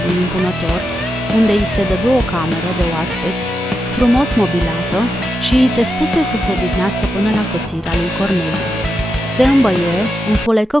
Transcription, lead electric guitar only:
0.39 E5
0.83 D5
0.98 E5
1.78 D5
3.10 B4
3.93 B4
4.00 D5
5.22 E5
5.82 F#5
6.62 E5
7.94 C#5
8.85 E5
9.45 C#5
9.92 B4
10.05 C#5

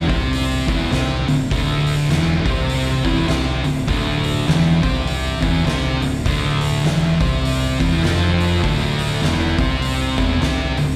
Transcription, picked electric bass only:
0.09 C2
0.68 E1
0.92 C2
1.26 D1
1.51 D1
2.09 E1
2.45 C2
3.05 E1
3.28 C2
3.65 D1
3.88 D1
4.47 E1
4.83 C2
5.42 E1
5.65 C2
5.99 D1
6.26 D1
6.84 E1
7.20 C2
7.80 E1
8.03 F1
8.64 D1
9.22 E1
9.58 C2
10.18 E1
10.41 C2
10.78 D1

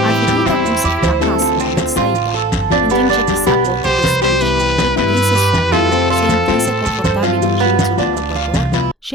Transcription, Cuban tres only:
0.10 E4
0.47 C4
0.85 G4
1.03 C5
1.22 A4
1.60 C4
1.97 F4
2.34 A4
2.72 D4
2.91 B3
3.10 D4
3.47 B3
3.85 G4
4.04 B4
4.22 G4
4.97 E4
5.35 G4
5.72 F4
5.91 C4
6.10 F4
6.48 C4
6.86 A4
7.05 C5
7.23 F4
7.60 B3
7.98 D4
8.36 F4
8.74 E4

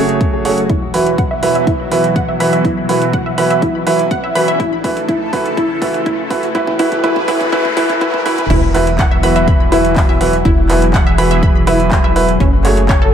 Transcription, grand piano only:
Already playing: A3 C#4 F#4 G#4 C#5
0.45 A3 C#4 F#4 G#4 C#5
0.94 E3 E4 F#4 B4
1.43 E3 E4 F#4 B4
1.91 E3 E4 F#4 B4
2.40 E3 E4 F#4 B4
2.89 E3 E4 F#4 B4
3.38 E3 E4 F#4 B4
3.87 E3 E4 F#4 B4
4.35 E3 E4 F#4 B4
4.84 E3 E4 F#4 B4
5.33 E3 E4 F#4 B4
5.82 E3 E4 F#4 B4
6.30 E3 E4 F#4 B4
6.55 E3 E4 F#4 B4
6.79 E3 E4 F#4 B4
7.04 E3 E4 F#4 B4
7.28 E3 E4 F#4 B4
7.52 E3 E4 F#4 B4
7.77 E3 E4 F#4 B4
8.01 E3 E4 F#4 B4
8.26 E3 E4 F#4 B4
8.74 E3 E4 F#4 B4
9.23 E3 E4 F#4 B4
9.72 E3 E4 F#4 B4
10.21 E3 E4 F#4 B4
10.70 E3 E4 F#4 B4
11.18 E3 E4 F#4 B4
11.67 E3 E4 F#4 B4
12.16 E4 F#4 B4
12.65 A3 C#4 F#4 G#4 C#5

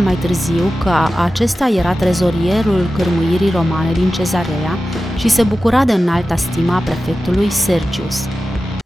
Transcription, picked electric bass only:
Already playing: C1
0.82 B0
1.08 B0
1.79 D1
3.00 E1
3.96 B0
5.17 E1
5.41 B0
6.13 B0
6.37 B0
7.34 C1
8.55 B0

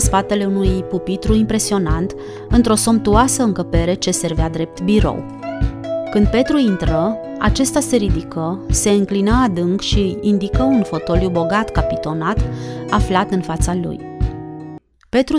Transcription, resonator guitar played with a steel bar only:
Already playing: B4
5.43 F#5
5.84 E5
6.06 F#5
6.25 E5
6.46 C#5
6.68 B4
6.87 E5
10.54 E5
10.73 G5
10.94 E5
11.15 G5
11.35 E5
11.54 G5
11.76 E5

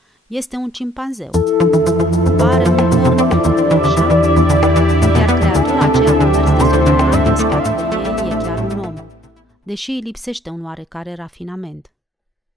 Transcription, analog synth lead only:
1.34 A4
2.39 C5
3.19 D5
5.55 A4
6.26 G4
6.61 C5
7.13 E5
7.39 D5
7.59 F5
7.66 E5

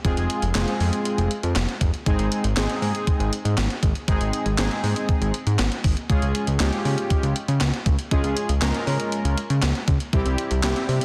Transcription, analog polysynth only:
0.05 G#3 C4 F4 G#4
0.55 G#3 C4 F4 G#4
2.06 G#3 C4 D#4 G#4
2.57 G#3 C4 D#4 G#4
4.08 G#3 C4 D#4 G#4
4.58 G#3 C4 D#4 G#4
6.10 G#3 C#4 F4 G#4
6.60 G#3 C#4 F4 G4
8.11 G#3 C#4 F4 G#4
8.62 G#3 C#4 F4 A#4
10.13 G3 C4 E4 G4
10.63 G3 C4 E4 G4

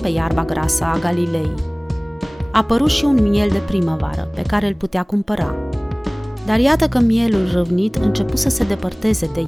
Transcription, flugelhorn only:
0.65 B4
1.55 A4
1.61 A#4
2.56 G#4
2.89 C#5
5.43 A#4
5.74 G#4
6.37 F#4
6.55 E4
9.24 A4

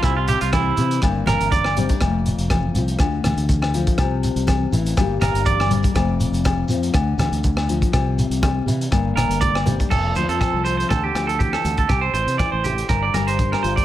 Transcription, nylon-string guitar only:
0.04 C3 C4
0.78 E3 C4
1.03 G2 A#3
1.77 G3 C4
1.91 D4
2.03 F2 A3
2.76 F3 C4
3.01 D3 A3
3.74 F3 D4
3.99 C3 C4
4.72 E3 E4
4.98 G2 G3 A#3 D4 G4
5.69 G3 C4
5.83 D4
5.94 F2 A3 C4 A4, muted nylon-string guitar stroke
6.68 F3 C4
6.93 D3 A3
7.68 F3 D4
7.92 C3 C4
8.67 E3 E4
8.91 G2 A#3
9.66 G3 C4
9.79 D4
9.91 F2
10.17 F3
10.42 C4
10.65 A4
10.90 D3
11.15 F3
11.39 E3
11.64 D3
11.89 C3
12.14 E3
12.41 E4
12.65 A4
12.89 G2
13.15 G3
13.39 D4
13.63 F4
13.77 G4

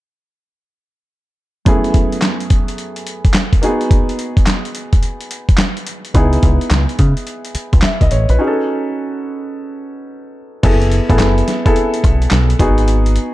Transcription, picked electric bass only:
6.15 C#2
6.43 C#2
6.71 C#2
6.99 C#3
7.55 muted picked electric bass stroke
7.73 C#2
8.01 C#2
8.11 A1
8.29 A#1
10.64 F#1
11.10 A1
11.20 F#1
12.04 B1
12.32 B1
12.60 G#1

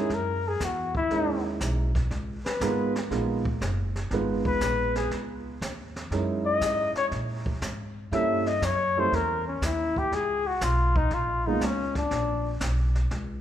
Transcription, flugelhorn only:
Already playing: G#4
0.14 A#4
0.48 G#4
0.65 F#4
0.97 E4
2.46 B4
2.97 G#4
4.47 B4
4.97 G#4
6.46 D#5
6.98 C#5
8.14 E5
8.47 D#5
8.65 C#5
9.00 C5
9.15 A#4
9.47 C#4
9.65 E4
9.99 G4
10.15 G#4
10.47 F#4
10.64 F4
10.97 D#4
11.14 F4
11.47 D#4
11.65 C#4
11.98 D4

